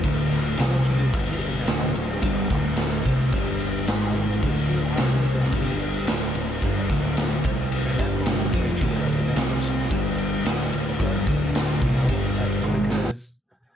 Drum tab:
CC |x-x-x-x-x-x-x-x-|x-x-x-x-x-x-x-x-|x-x-x-x-x-x-x-x-|x-x-x-x-x-x-x-x-|
SD |--o-o-------o---|--o-o--o----o---|----o--o----o---|--o-o-------o---|
T1 |----------------|----------------|----------------|----------------|
BD |o-------o-------|o-o---o-o-------|o-------o-------|o-o---o---o---o-|

CC |x-x-x-x-x-x-x-x-|x-x-x-x-x-x-----|
SD |----o--o----o---|----o--o------oo|
T1 |----------------|------------o---|
BD |o-------o-------|o-o---o-o-------|